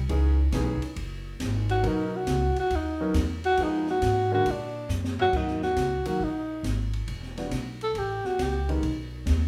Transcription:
Already playing: tenor saxophone G3
0.09 upright bass C#2, grand piano E3 B3 C#4 D#4 G#4, kick, ride
0.52 upright bass B1, grand piano E3 B3 C#4 D#4 G#4, kick, snare, hi-hat pedal, ride
0.81 muted upright bass stroke, ride
0.96 upright bass F#1, kick, ride
1.40 upright bass G#1, kick, snare, hi-hat pedal, ride
1.69 tenor saxophone F#4, ride
1.83 upright bass B1, grand piano F#3 B3 C#4 D#4 A#4, kick, ride
1.88 tenor saxophone D#4
2.16 tenor saxophone F#4
2.27 upright bass C#2, kick, snare, hi-hat pedal, ride
2.56 tenor saxophone F#4, muted upright bass stroke, ride
2.70 upright bass D#2, kick, ride
2.75 tenor saxophone D#4
3.00 grand piano F#3 B3 C#4 D#4 A#4
3.14 upright bass E2, kick, snare, hi-hat pedal, ride
3.44 tenor saxophone F#4, ride
3.57 upright bass F2, grand piano F3 G#3 B3 D#4 G#4, kick, ride
3.63 tenor saxophone D#4
3.87 tenor saxophone F#4, snare
4.02 upright bass G#2, kick, snare, hi-hat pedal, ride
4.31 grand piano D3 G#3 A#3 C#4 F#4, tenor saxophone F#4
4.46 upright bass A#2, kick, ride
4.50 tenor saxophone D4
4.89 upright bass F#2, snare, hi-hat pedal
5.04 snare
5.19 tenor saxophone F#4, floor tom
5.33 upright bass D#2, grand piano D#3 F#3 A#3 C#4 F#4, tenor saxophone D#4, kick, crash
5.47 snare
5.62 tenor saxophone F#4, snare
5.76 upright bass C#2, kick, snare, hi-hat pedal, ride
6.05 grand piano D#3 F#3 A#3 C#4 F#4, tenor saxophone F#4, muted upright bass stroke, ride
6.19 upright bass A#1, kick
6.24 tenor saxophone D#4
6.63 upright bass G#1, kick, snare, hi-hat pedal, ride
6.93 ride
7.07 upright bass E1, kick, ride
7.23 snare
7.37 grand piano E3 G3 B3 D4 F#4, snare, ride
7.51 upright bass B1, kick, snare, hi-hat pedal, ride
7.81 tenor saxophone A4, ride
7.94 upright bass A1, kick, ride
7.98 tenor saxophone G4
8.24 tenor saxophone F#4, muted upright bass stroke, snare
8.39 upright bass C#2, kick, snare, hi-hat pedal, ride
8.43 tenor saxophone G4
8.69 grand piano D#3 G#3 B3 C#4 D#4, ride
8.82 upright bass B1, kick, ride
9.26 upright bass D#2, kick, snare, hi-hat pedal, ride

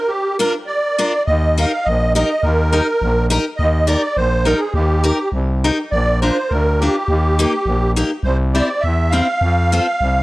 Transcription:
Already playing: accordion A#4
0.08 accordion G4
0.39 steel-string acoustic guitar D4 F4 A#4, accordion A#4
0.67 accordion D5
0.98 steel-string acoustic guitar D4 F4 A#4
1.26 fm bass D#2, accordion D#5
1.58 steel-string acoustic guitar D#4 G4 A#4, accordion F5
1.85 fm bass A#1, accordion D#5
2.15 steel-string acoustic guitar D#4 G4 A#4, accordion D#5
2.43 fm bass D#2, accordion A#4
2.73 steel-string acoustic guitar D#4 G4 A#4
3.02 fm bass A#1
3.30 steel-string acoustic guitar D#4 G4 A#4
3.57 fm bass D#2, accordion D#5
3.86 steel-string acoustic guitar D#4 G4 A#4, accordion D5
4.16 fm bass A#1, accordion C5
4.45 steel-string acoustic guitar D#4 G4 A#4, accordion A#4
4.58 accordion G#4
4.74 fm bass D#2, accordion G4
5.04 steel-string acoustic guitar D#4 G4 A#4
5.32 fm bass C2
5.64 steel-string acoustic guitar D#4 G4 A#4
5.91 fm bass A#1, accordion D5
6.22 steel-string acoustic guitar D4 F4 A#4, accordion C5
6.50 fm bass D2, accordion A#4
6.80 steel-string acoustic guitar D4 F4 A#4, accordion G4
7.08 fm bass D#2
7.39 steel-string acoustic guitar A#3 D#4 G4
7.66 fm bass A#1
7.96 steel-string acoustic guitar A#3 D#4 G4
8.23 fm bass C2, accordion C5
8.53 steel-string acoustic guitar C4 E4 G4, accordion D5
8.81 fm bass E2, accordion E5
9.10 steel-string acoustic guitar C4 E4 G4, accordion F5
9.41 fm bass F2
9.72 steel-string acoustic guitar C4 F4 A4
10.01 fm bass C2

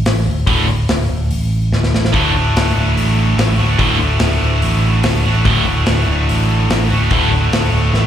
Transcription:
0.06 fingered electric bass A1, snare, open hi-hat
0.27 fingered electric bass D1
0.47 fingered electric bass D1, distorted electric guitar D2 A2 D3, kick, open hi-hat
0.69 fingered electric bass D1
0.89 fingered electric bass D1, snare, open hi-hat
1.10 fingered electric bass D1
1.30 fingered electric bass A1, open hi-hat
1.71 fingered electric bass D1, snare
1.83 snare
1.92 fingered electric bass A1, snare
2.05 snare
2.13 fingered electric bass D1, distorted electric guitar D2 A2 D3 A3 F#4, kick, open hi-hat
2.34 fingered electric bass D1
2.55 fingered electric bass D1, snare, open hi-hat
2.76 fingered electric bass D1
2.96 fingered electric bass A1, open hi-hat
3.38 fingered electric bass A1, snare, open hi-hat
3.57 fingered electric bass D1, distorted electric guitar D2 A2 D3 A3 F#4
3.78 fingered electric bass D1, distorted electric guitar D2 A2 D3 A3 F#4, kick, open hi-hat
4.00 fingered electric bass D1
4.19 fingered electric bass D1, snare, open hi-hat
4.42 fingered electric bass D1
4.62 fingered electric bass A1, open hi-hat
5.03 fingered electric bass D1, snare, open hi-hat
5.25 fingered electric bass A1, distorted electric guitar D2 A2 D3 A3 F#4
5.45 fingered electric bass D1, distorted electric guitar D2 A2 D3 A3 F#4, kick, open hi-hat
5.67 fingered electric bass D1
5.86 fingered electric bass D1, snare, open hi-hat
6.08 fingered electric bass D1
6.29 fingered electric bass A1, open hi-hat
6.70 fingered electric bass A1, snare, open hi-hat
6.90 fingered electric bass D1, distorted electric guitar D2 A2 D3 A3 F#4
7.10 fingered electric bass D1, distorted electric guitar D2 A2 D3 A3 F#4, kick, open hi-hat
7.31 fingered electric bass D1
7.52 fingered electric bass D1, snare, open hi-hat
7.72 fingered electric bass D1
7.92 fingered electric bass A1, snare

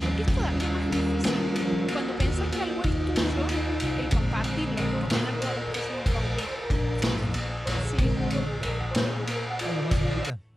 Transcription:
Already playing: fingered electric bass D#2, tonewheel organ F3 G3 C#4
0.25 fingered electric bass D#2, tonewheel organ G3 C#4 F4, kick, ride
0.60 ride
0.89 fingered electric bass D#2, tonewheel organ C#4 A4 A#4, ride
1.24 fingered electric bass D#3, tonewheel organ C#4 A#4, snare, ride
1.56 tonewheel organ F3 G3 C#4, ride
1.60 tonewheel organ A#4
1.88 tonewheel organ A#3 F#4, ride
2.20 fingered electric bass D#2, tonewheel organ A#3 F#4, kick, ride
2.52 tonewheel organ A#3 F#4, ride
2.84 fingered electric bass D#2, tonewheel organ D#4, kick, ride
3.16 fingered electric bass D#2, snare, ride
3.49 ride
3.80 fingered electric bass C2, ride
4.11 fingered electric bass A#1, tonewheel organ D3 G#3 C4, kick, ride
4.44 ride
4.74 tonewheel organ A4, ride
4.79 fingered electric bass A#1, tonewheel organ A#4
4.93 tonewheel organ C5
5.10 fingered electric bass A#2, tonewheel organ A#4, snare, ride
5.28 tonewheel organ A#4
5.40 tonewheel organ C5, ride
5.57 tonewheel organ A#4
5.70 tonewheel organ A4, ride
5.75 tonewheel organ A#4
5.93 tonewheel organ C5
6.06 fingered electric bass A#1, tonewheel organ A#4, kick, ride
6.23 tonewheel organ A4
6.29 tonewheel organ A#4
6.38 tonewheel organ C5, ride
6.57 tonewheel organ A#4
6.70 fingered electric bass A#1, tonewheel organ D4 A#4, kick, ride
7.02 fingered electric bass A#1, snare, ride
7.34 ride
7.66 fingered electric bass A#1, tonewheel organ C5, snare, ride
7.70 tonewheel organ C#5
7.85 tonewheel organ G#4
7.98 fingered electric bass A#1, tonewheel organ D3 G#3, kick, ride
8.03 tonewheel organ C4 A#4
8.17 tonewheel organ F#5
8.26 tonewheel organ C5
8.30 tonewheel organ C#5, ride
8.47 tonewheel organ G#4
8.63 fingered electric bass A#1, tonewheel organ A#4, ride
8.80 tonewheel organ F#5
8.91 tonewheel organ C5, ride
8.95 fingered electric bass A#2, tonewheel organ C#5, snare
9.09 tonewheel organ G#4
9.27 tonewheel organ A#4, ride
9.46 tonewheel organ F#5
9.59 tonewheel organ F4 D5, ride
9.91 fingered electric bass A#1, kick, ride
10.24 ride

